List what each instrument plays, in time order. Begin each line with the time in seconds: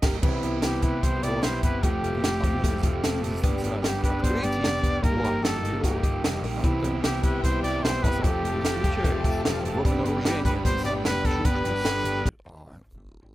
0.02 picked electric bass G1, overdriven electric guitar G3 A#3 D#4 G4, transistor combo organ D#4 G4 A#4, kick, snare, crash
0.22 picked electric bass C2, overdriven electric guitar C3 G3 B3 E4 G4, clean electric guitar E3, transistor combo organ C4 E4 B4, kick, crash
0.43 picked electric bass C2, overdriven electric guitar B3 E4 G4, closed hi-hat
0.62 picked electric bass C2, overdriven electric guitar C3 G3 B3 E4 G4, transistor combo organ C4 E4 B4, trumpet G4, snare, closed hi-hat
0.82 picked electric bass C2, overdriven electric guitar B3 E4 G4, trumpet B4, kick, closed hi-hat
1.02 picked electric bass C2, overdriven electric guitar G3 B3 E4 G4, transistor combo organ C4 E4 B4, trumpet C5, kick, closed hi-hat
1.23 picked electric bass C2, overdriven electric guitar B3 E4 G4, transistor combo organ C4 E4 B4, trumpet D5, closed hi-hat
1.42 picked electric bass B1, overdriven electric guitar C3 G3 B3 E4 G4, transistor combo organ C4 E4 B4, trumpet C5, snare, closed hi-hat
1.63 picked electric bass G1, overdriven electric guitar B3 E4 G4, trumpet B4, kick, closed hi-hat
1.82 picked electric bass F1, overdriven electric guitar F3 A3 C4 F4 G4, transistor combo organ A3 F4 G4, trumpet G4, kick, closed hi-hat
2.03 picked electric bass F1, clean electric guitar A3, overdriven electric guitar C4 F4 G4, closed hi-hat
2.23 picked electric bass F1, overdriven electric guitar F3 A3 C4 F4 G4, transistor combo organ A3 F4 G4, snare, closed hi-hat
2.43 picked electric bass F1, overdriven electric guitar C4 F4 G4, kick, closed hi-hat
2.63 picked electric bass F1, overdriven electric guitar A3 C4 F4 G4, transistor combo organ A3 F4 G4, kick, snare, closed hi-hat
2.83 picked electric bass F1, transistor combo organ A3 F4 G4, overdriven electric guitar C4 F4 G4, kick, closed hi-hat
3.03 picked electric bass E1, overdriven electric guitar F3 A3 C4 F4 G4, transistor combo organ A3 F4 A4, snare, closed hi-hat
3.22 picked electric bass F1, clean electric guitar A3, overdriven electric guitar C4 F4 G4, closed hi-hat
3.43 picked electric bass G1, overdriven electric guitar G2 D3 G3 B3 D4 G4, transistor combo organ B3 D4 G4, kick, closed hi-hat
3.63 picked electric bass G1, overdriven electric guitar G3 B3 D4 G4, closed hi-hat
3.83 picked electric bass G1, overdriven electric guitar G2 D3 G3 B3 D4 G4, transistor combo organ B3 D4 G4, trumpet G4, snare, closed hi-hat
4.03 picked electric bass G1, overdriven electric guitar G3 B3 D4 G4, trumpet B4, kick, closed hi-hat
4.22 picked electric bass G1, overdriven electric guitar G3 B3 D4 G4, transistor combo organ B3 D4 F4, trumpet C5, kick, closed hi-hat
4.42 picked electric bass G1, transistor combo organ B3 D4 G4, overdriven electric guitar B3 D4 G4, trumpet D5, closed hi-hat
4.46 overdriven electric guitar G3
4.62 picked electric bass F1, overdriven electric guitar G2 D3 G3 B3 D4 G4, transistor combo organ B3 D4 G4, snare, closed hi-hat
4.82 picked electric bass F1, overdriven electric guitar G3 B3 D4 G4, kick, closed hi-hat
5.02 picked electric bass G1, overdriven electric guitar G2 D#3 G3 A#3 D#4 G4, transistor combo organ A#3 D#4 G4, trumpet A#4, kick, closed hi-hat
5.23 picked electric bass G1, overdriven electric guitar G3 A#3 D#4 G4, closed hi-hat
5.43 picked electric bass G1, overdriven electric guitar G2 D#3 G3 A#3 D#4 G4, transistor combo organ A#3 D#4 A4, trumpet A4, snare, closed hi-hat
5.62 picked electric bass G1, overdriven electric guitar G3 A#3 D#4 G4, closed hi-hat
5.82 picked electric bass G1, overdriven electric guitar G3 A#3 D#4 G4, transistor combo organ A#3 D#4 G4, trumpet G4, kick, snare, closed hi-hat
6.02 picked electric bass G1, overdriven electric guitar G3 A#3 D#4 G4, transistor combo organ A#3 D#4 F4, kick, closed hi-hat
6.23 picked electric bass F1, overdriven electric guitar G2 D#3 G3 A#3 D#4 G4, transistor combo organ A#3 D#4 G4, snare, closed hi-hat
6.42 picked electric bass A#1, overdriven electric guitar G3 A#3 D#4 G4, open hi-hat
6.63 picked electric bass C2, overdriven electric guitar C3 G3 B3 E4 G4, clean electric guitar E3, transistor combo organ C4 E4 B4, string section G4 E5 G5, kick, closed hi-hat
6.83 picked electric bass C2, overdriven electric guitar B3 E4 G4, closed hi-hat
7.03 picked electric bass C2, overdriven electric guitar C3 G3 B3 E4 G4, transistor combo organ C4 E4 G4, trumpet G4, snare, closed hi-hat
7.23 picked electric bass C2, overdriven electric guitar B3 E4 G4, trumpet B4, kick, closed hi-hat
7.42 picked electric bass C2, overdriven electric guitar G3 B3 E4 G4, transistor combo organ C4 E4 B4, trumpet C5, kick, closed hi-hat
7.63 picked electric bass C2, overdriven electric guitar B3 E4 G4, transistor combo organ C4 E4 D5, trumpet D5, closed hi-hat
7.83 picked electric bass B1, overdriven electric guitar C3 G3 B3 E4 G4, transistor combo organ C4 E4 G4, trumpet C5, snare, closed hi-hat
8.02 picked electric bass G1, overdriven electric guitar B3 E4 G4, trumpet B4, kick, closed hi-hat
8.23 picked electric bass F1, overdriven electric guitar F3 A3 C4 F4 G4, transistor combo organ F4 G4 A4, trumpet G4, string section G4 F5 A5, kick, closed hi-hat
8.43 picked electric bass F1, clean electric guitar A3, overdriven electric guitar C4 F4 G4, closed hi-hat
8.63 picked electric bass F1, overdriven electric guitar F3 A3 C4 F4 G4, transistor combo organ F4 G4 A4, snare, closed hi-hat
8.84 picked electric bass F1, overdriven electric guitar C4 F4 G4, kick, closed hi-hat
9.04 picked electric bass F1, overdriven electric guitar A3 C4 F4 G4, transistor combo organ F4 G4 C5, kick, closed hi-hat
9.24 picked electric bass F1, overdriven electric guitar C4 F4 G4, transistor combo organ F4 G4 A4 E5, kick, closed hi-hat
9.44 picked electric bass E1, overdriven electric guitar F3 A3 C4 F4 G4, transistor combo organ F4 G4 A4 F5, snare, closed hi-hat
9.64 picked electric bass F1, clean electric guitar A3, overdriven electric guitar C4 F4 G4, transistor combo organ A5, closed hi-hat
9.84 picked electric bass G1, overdriven electric guitar G2 D3 G3 B3 D4 G4, transistor combo organ D4 G4 B4, string section D5 B5, kick, closed hi-hat
10.04 picked electric bass G1, overdriven electric guitar G3 B3 D4 G4, closed hi-hat
10.24 picked electric bass G1, overdriven electric guitar G2 D3 G3 B3 D4 G4, transistor combo organ D4 G4 B4, trumpet G4, snare, closed hi-hat
10.45 picked electric bass G1, overdriven electric guitar G3 B3 D4 G4, trumpet B4, kick, closed hi-hat
10.65 picked electric bass G1, overdriven electric guitar G3 B3 D4 G4, transistor combo organ D4 G4 B4, trumpet C5, kick, closed hi-hat
10.84 picked electric bass G1, overdriven electric guitar G3 B3 D4 G4, transistor combo organ D4 G4 B4, trumpet D5, closed hi-hat
11.05 picked electric bass F1, overdriven electric guitar G2 D3 G3 B3 D4 G4, transistor combo organ D4 G4 B4, trumpet B4, snare, closed hi-hat
11.24 picked electric bass F1, overdriven electric guitar G3 B3 D4 G4, trumpet A4, kick, closed hi-hat
11.45 picked electric bass G1, overdriven electric guitar G2 D3 G3 B3 D4 G4, transistor combo organ D4 G4 B4, trumpet B4, kick, closed hi-hat
11.65 picked electric bass G1, overdriven electric guitar G3 B3 D4 G4, closed hi-hat
11.85 picked electric bass G1, overdriven electric guitar G2 D3 G3 B3 D4 G4, transistor combo organ D4 G4 A4, snare, closed hi-hat
12.05 picked electric bass G1, overdriven electric guitar G3 B3 D4 G4, closed hi-hat
12.24 picked electric bass G1, overdriven electric guitar G3 B3, transistor combo organ D4 G4, kick, snare